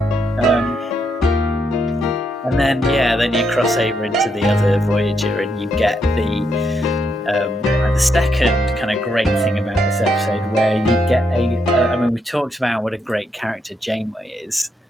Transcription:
Already playing: upright bass G#1, ukulele C#4 E4 G#4, resonator guitar played with a steel bar C#5 E5
0.11 ukulele C#4 E4 C#5
0.41 ukulele C#4 E4 G#4 C#5, resonator guitar played with a steel bar G#4 C#5
0.91 ukulele C#4 E4 C#5
1.21 upright bass D#2, ukulele D#4 F4 G4 A#4, resonator guitar played with a steel bar G4 A#4
1.71 ukulele D#4 F4 A#4
2.01 ukulele D#4 F4 G4 A#4
2.51 upright bass A#1, ukulele D#4 F4 A#4
2.82 upright bass A#1, ukulele D#4 F4 G4 A#4, resonator guitar played with a steel bar A#4 C#5
3.31 ukulele D#4 F4 A#4, resonator guitar played with a steel bar C5 D#5
3.61 ukulele D#4 F4 G4 A#4, resonator guitar played with a steel bar A#4
3.65 resonator guitar played with a steel bar F5
4.11 ukulele D#4 F4 A#4, resonator guitar played with a steel bar D#5 G5
4.41 upright bass G#1, ukulele D#4 G#4 A#4 C5, resonator guitar played with a steel bar D#5 G#5
4.90 ukulele D#4 G#4 C5
5.21 ukulele D#4 G#4 A#4 C5
5.71 upright bass D#2, ukulele D#4 G#4 C5
6.02 upright bass D#2, ukulele D#4 G#4 A#4 C5
6.52 ukulele D#4 G#4 C5
6.83 ukulele D#4 G#4 A#4 C5
7.33 ukulele D#4 G#4 C5
7.63 upright bass C2, ukulele D#4 G4 A#4 C5, resonator guitar played with a steel bar C5 D#5
8.14 ukulele D#4 G4 C5
8.44 ukulele D#4 G4 A#4 C5, resonator guitar played with a steel bar C5 F5
8.94 ukulele D#4 G4 C5
9.24 upright bass G2, ukulele D#4 G4 A#4 C5, resonator guitar played with a steel bar C5 E5
9.46 resonator guitar played with a steel bar D#5
9.75 upright bass G2, ukulele D#4 G4 C5, resonator guitar played with a steel bar D5 F5
10.05 ukulele D#4 G4 A#4 C5, resonator guitar played with a steel bar D#5 G5
10.55 ukulele D#4 G4 C5, resonator guitar played with a steel bar D#5 G5
10.85 upright bass F2, ukulele D#4 F4 G#4 C5, resonator guitar played with a steel bar C5 F5
11.35 ukulele D#4 F4 C5
11.66 ukulele D#4 F4 G#4 C5, resonator guitar played with a steel bar G#4 D5

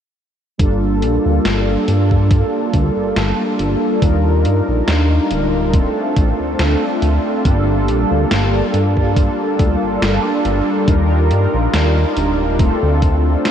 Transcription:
0.58 analog synth bass G1, analog polysynth G3 A#3 D4 F4 A4, kick, closed hi-hat
1.02 analog synth bass A#1, closed hi-hat
1.26 analog synth bass D2
1.45 analog synth bass G1, snare, closed hi-hat
1.88 analog synth bass G2, closed hi-hat
2.11 kick
2.31 kick, closed hi-hat
2.74 analog synth bass D2, kick, closed hi-hat
2.97 analog synth bass G1
3.16 analog synth bass G1, snare, closed hi-hat
3.59 analog synth bass G1, closed hi-hat
4.01 analog synth bass D#2, analog polysynth G3 D4 D#4 F4 A#4, kick, closed hi-hat
4.45 analog synth bass G2, closed hi-hat
4.68 analog synth bass A#1
4.88 analog synth bass D#2, snare, closed hi-hat
5.31 analog synth bass D1, closed hi-hat
5.72 analog polysynth A3 C4 D4 F4 A4, kick, closed hi-hat
6.16 analog synth bass A1, kick, closed hi-hat
6.40 analog synth bass D2
6.59 analog synth bass D2, snare, closed hi-hat
7.02 analog synth bass D2, closed hi-hat
7.44 analog synth bass G1, analog polysynth G3 A#3 D4 F4 A4, kick, closed hi-hat
7.88 analog synth bass A#1, closed hi-hat
8.11 analog synth bass D2
8.31 analog synth bass G1, snare, closed hi-hat
8.74 analog synth bass G2, closed hi-hat
8.97 kick
9.16 kick, closed hi-hat
9.59 analog synth bass D2, kick, closed hi-hat
9.83 analog synth bass G1
10.02 analog synth bass G1, snare, closed hi-hat
10.45 analog synth bass G1, closed hi-hat
10.86 analog synth bass D#2, analog polysynth G3 D4 D#4 F4 A#4, kick, closed hi-hat
11.31 analog synth bass G2, closed hi-hat
11.54 analog synth bass A#1
11.74 analog synth bass D#2, snare, closed hi-hat
12.17 analog synth bass D1, closed hi-hat
12.58 analog polysynth A3 C4 D4 F4 A4, kick, closed hi-hat
12.83 analog synth bass D2
13.02 kick, closed hi-hat
13.45 snare, closed hi-hat

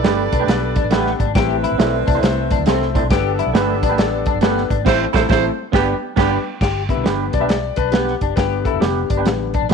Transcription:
Already playing: saxophone section A4 B4 D5
0.03 fingered electric bass G1, clean electric guitar A3 D4 G4 B4, grand piano B3 D4 G4 A4 B4, snare, closed hi-hat, high conga
0.32 fingered electric bass B1, clean electric guitar D4, kick, closed hi-hat, high conga, low conga
0.40 clean electric guitar A3 D4 G4 B4
0.47 fingered electric bass B1, grand piano B3 D4 G4 A4 B4, snare, closed hi-hat
0.76 clean electric guitar D4, kick, closed hi-hat, high conga
0.84 fingered electric bass A1, high conga
0.91 clean electric guitar A3 B3 D4 G4 B4, grand piano B3 D4 G4 A4 B4, snare, closed hi-hat
1.07 snare
1.20 fingered electric bass G#1, clean electric guitar D4, kick, closed hi-hat, low conga
1.35 fingered electric bass A1, grand piano A3 C4 E4 A4 C5, saxophone section C4 E4 B4, clean electric guitar G4, kick, snare, closed hi-hat
1.64 clean electric guitar E4, closed hi-hat, high conga
1.72 fingered electric bass A1
1.78 fingered electric bass B1, grand piano A3 C4 E4 A4 D5, clean electric guitar C4 E4 A4 C5, snare, closed hi-hat, high conga
2.07 fingered electric bass C2, clean electric guitar D4, kick, closed hi-hat, muted conga, high conga, low conga
2.15 clean electric guitar C4 E4 A4 C5
2.23 fingered electric bass C2, grand piano A3 C4 E4 A4 C5, snare, closed hi-hat
2.51 clean electric guitar D4, kick, closed hi-hat, high conga
2.59 fingered electric bass D2, high conga
2.66 fingered electric bass C2, grand piano A3 C4 E4 A4 C5, clean electric guitar C4 E4 A4 C5, snare, closed hi-hat, muted conga
2.82 snare
2.95 clean electric guitar C4 D4 E4 A4 C5, kick, closed hi-hat, muted conga, low conga
3.03 fingered electric bass B1
3.09 fingered electric bass G1, saxophone section B3 D4 A4, grand piano B3 D4 G4 A4 B4, clean electric guitar G4, kick, snare, closed hi-hat
3.39 clean electric guitar E4, closed hi-hat, muted conga, high conga
3.46 fingered electric bass B1
3.53 fingered electric bass G1, clean electric guitar A3 D4 G4 B4, grand piano B3 D4 G4 A4 B4, snare, closed hi-hat, muted conga, high conga
3.83 fingered electric bass A1, clean electric guitar D4, kick, closed hi-hat, muted conga, high conga, low conga
3.89 clean electric guitar A3 D4 G4 B4
3.98 fingered electric bass A1, grand piano B3 D4 G4 A4 D5, snare, closed hi-hat, muted conga
4.26 clean electric guitar D4, kick, closed hi-hat, muted conga, high conga
4.34 fingered electric bass G1, high conga
4.41 clean electric guitar A3 B3 D4 G4 B4, grand piano B3 D4 G4 A4 B4, snare, closed hi-hat
4.58 snare
4.70 fingered electric bass G#1, clean electric guitar D4, kick, closed hi-hat, muted conga, low conga
4.85 fingered electric bass A1, grand piano A3 C4 E4 A4 C5, clean electric guitar C4 E4 A4 C5, saxophone section E4 A4 C5, kick, snare, crash
5.13 fingered electric bass A1, grand piano A3 C4 E4 A4 C5, clean electric guitar C4 E4 A4 C5, saxophone section E4 A4 C5, kick, snare
5.28 fingered electric bass A1, grand piano A3 C4 E4 A4, clean electric guitar C4 E4 A4 C5, saxophone section E4 A4 C5, kick, snare
5.72 fingered electric bass G1, grand piano G3 B3 D4 G4 B4, clean electric guitar B3 D4 G4 B4, saxophone section B3 D4 G4, kick, snare
6.16 fingered electric bass G1, grand piano G3 B3 D4 G4 B4, clean electric guitar B3 D4 G4 B4, saxophone section B3 D4 G4, kick, snare, crash
6.61 fingered electric bass G1, clean electric guitar G4, kick, snare, crash, muted conga
6.89 grand piano D3 G3 B3, clean electric guitar E4, kick, closed hi-hat
6.97 fingered electric bass B1
7.04 fingered electric bass G1, clean electric guitar B3 D4 G4 B4, snare, closed hi-hat, muted conga, high conga
7.33 fingered electric bass B1, clean electric guitar D4, grand piano D5, kick, closed hi-hat, muted conga, high conga, low conga
7.40 clean electric guitar B3 D4 G4 B4, grand piano E5
7.48 grand piano D5, snare, closed hi-hat
7.76 fingered electric bass B1, clean electric guitar D4, grand piano B4, kick, closed hi-hat, muted conga, high conga
7.85 high conga
7.92 clean electric guitar B3 D4 G4 B4, grand piano G4, snare, closed hi-hat
8.08 snare
8.21 fingered electric bass F#1, clean electric guitar D4, kick, closed hi-hat, muted conga, low conga
8.36 fingered electric bass G1, grand piano D3 G3 B3 B4, clean electric guitar G4, kick, snare, closed hi-hat
8.65 clean electric guitar E4, grand piano A4, kick, closed hi-hat, muted conga
8.74 fingered electric bass F1
8.80 fingered electric bass F1, clean electric guitar B3 D4 G4 B4, grand piano G4, snare, closed hi-hat, muted conga, high conga
9.10 fingered electric bass G1, clean electric guitar D4, kick, closed hi-hat, high conga, low conga
9.17 clean electric guitar B3 D4 G4 B4
9.25 fingered electric bass A1, grand piano D3 G3 B3, snare, closed hi-hat
9.54 clean electric guitar D4, kick, closed hi-hat, high conga
9.62 fingered electric bass A1, high conga
9.69 fingered electric bass A#1, clean electric guitar B3 D4, closed hi-hat

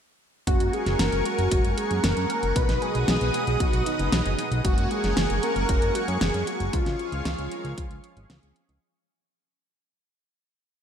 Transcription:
0.47 analog synth bass F#1, analog polysynth G#3 A#3 C#4 F#4, analog synth lead F#4, string machine F#4, analog synth pad A#4 F#5 G#5 C#6, kick, closed hi-hat
0.60 analog synth bass F#1, closed hi-hat
0.73 analog synth lead G#4, string machine G#4, closed hi-hat
0.86 analog synth bass F#1, analog polysynth G#3 A#3 C#4 F#4, snare, closed hi-hat
0.99 analog synth bass F#1, analog synth lead A#4, string machine A#4, snare, closed hi-hat
1.12 analog synth bass F#1, closed hi-hat
1.25 analog polysynth G#3 A#3 C#4 A#4, analog synth lead F#4, string machine F#4, closed hi-hat
1.38 analog synth bass F#1, closed hi-hat
1.51 analog synth bass F#1, analog polysynth G#3 A#3 C#4 F#4, kick, closed hi-hat
1.65 analog synth bass F#1, closed hi-hat
1.71 analog synth lead A#4, string machine A#4
1.77 analog synth lead G#4, string machine G#4, closed hi-hat
1.91 analog synth bass F#2, analog polysynth G#3 A#3 C#4 G#4, closed hi-hat
2.03 analog synth bass F#1, analog synth lead A#4, string machine A#4, snare, closed hi-hat
2.17 analog synth bass F#2, analog polysynth G#3 A#3 C#4 G#4, closed hi-hat
2.29 analog synth lead A#4, string machine A#4, closed hi-hat
2.43 analog synth bass F#1, closed hi-hat
2.56 analog synth bass B1, analog polysynth B2 F#3 B3 D#4 F#4, analog synth lead B4, string machine B4, analog synth pad B4 D#5 D#6, kick, closed hi-hat
2.69 analog synth bass B1, snare, closed hi-hat
2.82 analog synth lead G#4, string machine G#4, closed hi-hat
2.95 analog synth bass B1, analog polysynth B2 F#3 B3 D#4 F#4, closed hi-hat
3.08 analog synth bass B1, snare, closed hi-hat
3.21 analog synth bass B1, closed hi-hat
3.34 analog polysynth B2 F#3 B3 D#4 B4, closed hi-hat
3.47 analog synth bass B1, closed hi-hat
3.60 analog synth bass B1, analog polysynth B2 F#3 B3 D#4 F#4, analog synth lead F#4, string machine F#4, kick, closed hi-hat
3.73 analog synth bass B1, closed hi-hat
3.86 analog synth lead D#4, string machine D#4, closed hi-hat
3.99 analog synth bass F#1, analog polysynth B2 F#3 B3 D#4 G#4, closed hi-hat
4.12 analog synth bass B1, snare, closed hi-hat
4.25 analog synth bass F#1, analog polysynth B2 F#3 B3 D#4 G#4, closed hi-hat
4.39 closed hi-hat
4.52 analog synth bass B1, closed hi-hat
4.65 analog synth bass F#1, analog polysynth G#3 A#3 C#4 F#4, string machine F#4, analog synth lead F#4, analog synth pad A#4 F#5 G#5 C#6, kick, closed hi-hat
4.78 analog synth bass F#1, closed hi-hat
4.91 string machine G#4, analog synth lead G#4, closed hi-hat
5.04 analog synth bass F#1, analog polysynth G#3 A#3 C#4 F#4, snare, closed hi-hat
5.17 analog synth bass F#1, snare, closed hi-hat
5.30 analog synth bass F#1, closed hi-hat
5.43 analog polysynth G#3 A#3 C#4 A#4, analog synth lead A#4, string machine A#4, closed hi-hat
5.56 analog synth bass F#1, closed hi-hat
5.69 analog synth bass F#1, analog polysynth G#3 A#3 C#4 F#4, kick, closed hi-hat
5.82 analog synth bass F#1, closed hi-hat
5.95 analog synth lead F#4, string machine F#4, closed hi-hat
6.08 analog synth bass F#2, analog polysynth G#3 A#3 C#4 G#4, analog synth lead G#4, string machine G#4, closed hi-hat
6.21 analog synth bass F#1, snare, closed hi-hat
6.34 analog synth bass F#2, analog polysynth G#3 A#3 C#4 G#4, closed hi-hat
6.47 analog synth lead F#4, string machine F#4, closed hi-hat
6.60 analog synth bass F#1, closed hi-hat
6.73 analog synth bass C#2, analog polysynth F3 G#3 C#4 F4, analog synth lead F4, string machine F4, analog synth pad G#4 C#5 F5, kick, closed hi-hat
6.86 analog synth bass C#2, snare, closed hi-hat
6.99 closed hi-hat
7.12 analog synth bass C#2, analog polysynth F3 G#3 C#4 F4, closed hi-hat
7.25 analog synth bass C#2, snare, closed hi-hat
7.38 analog synth bass C#2, closed hi-hat
7.52 analog polysynth F3 G#3 C#4 A#4, closed hi-hat
7.65 analog synth bass C#2, closed hi-hat
7.78 analog synth bass C#2, analog polysynth F3 G#3 C#4 F4, kick, closed hi-hat
7.91 analog synth bass C#2, closed hi-hat
8.04 closed hi-hat
8.17 analog synth bass G#1, analog polysynth F3 G#3 C#4 G#4, closed hi-hat
8.30 analog synth bass C#2, snare, closed hi-hat
8.43 analog synth bass C#2, analog polysynth F3 G#3 C#4 G#4, closed hi-hat
8.56 closed hi-hat
8.69 analog synth bass C#2, closed hi-hat

